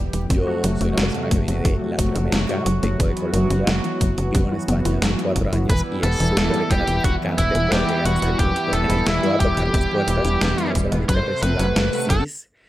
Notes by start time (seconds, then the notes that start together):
Already playing: E3 G3 B3 G4
0.13 E1, closed hi-hat
0.30 F#1 C3 F#3 A3 C4 F#4, kick, closed hi-hat
0.47 F#4
0.64 F#1 F#3, closed hi-hat
0.81 F#1 A3, closed hi-hat
0.97 F#1 F#3, snare, closed hi-hat
1.14 closed hi-hat
1.31 F#1 A3, kick, closed hi-hat
1.48 F#1 C4, closed hi-hat
1.65 F#1 F#4, kick, closed hi-hat
1.82 F#3
1.99 F#1 A3, kick, closed hi-hat
2.16 F#1, closed hi-hat
2.32 F#1 C4, snare, closed hi-hat
2.49 F#4, closed hi-hat
2.66 F#1 F#3, closed hi-hat
2.83 F#1 A3, closed hi-hat
3.00 F#1 E3 B3, kick, closed hi-hat
3.17 closed hi-hat
3.34 F#1 F#3, closed hi-hat
3.50 F#1 B3, closed hi-hat
3.67 F#1 E4, snare, closed hi-hat
3.84 E3, closed hi-hat
4.01 F#1 F#3, kick, closed hi-hat
4.18 F#1, closed hi-hat
4.35 F#1 B3, kick, closed hi-hat
4.52 E4
4.68 F#1 B3, closed hi-hat
4.85 F#1 E4, closed hi-hat
5.02 F#1 F#3, snare, closed hi-hat
5.19 closed hi-hat
5.36 F#1 F#4, kick, closed hi-hat
5.53 F#1 E4, closed hi-hat
5.69 E1 E3 G3 E4 B4, kick, closed hi-hat
6.03 E1 B3 A4, closed hi-hat
6.20 E1 E3, closed hi-hat
6.37 E1, snare, closed hi-hat
6.54 G3, closed hi-hat
6.71 E1 G3 G4, kick, closed hi-hat
6.87 E1, closed hi-hat
7.04 E1 E4 F#4, kick, closed hi-hat
7.21 E3
7.38 E1 E4, kick, closed hi-hat
7.55 E1 E3, closed hi-hat
7.72 E1 B3 G4, snare, closed hi-hat
7.89 closed hi-hat
8.05 E1 G3 F#4, closed hi-hat
8.22 E1 B3, closed hi-hat
8.39 E1 E3 G4, kick, closed hi-hat
8.56 closed hi-hat
8.73 E1 B3 A4, closed hi-hat
8.90 E1 E3, closed hi-hat
9.07 E1 E4, snare, closed hi-hat
9.23 G3, closed hi-hat
9.40 E1 G3 G4, kick, closed hi-hat
9.57 E1, closed hi-hat
9.74 E1 E4, kick, closed hi-hat
9.91 E3
10.08 E1, closed hi-hat
10.25 E1 E3, closed hi-hat
10.41 E1 B3, snare, closed hi-hat
10.58 closed hi-hat
10.75 E1 G3, kick, closed hi-hat
10.92 E1 B3, closed hi-hat
11.09 F#1 C3 F#3 A3 C5 F#5, kick, closed hi-hat
11.42 F#1 C4 B4, closed hi-hat
11.59 F#1 F#3, closed hi-hat
11.76 F#1, snare, closed hi-hat
11.93 A3, closed hi-hat
12.10 F#1 A3 A4, kick, closed hi-hat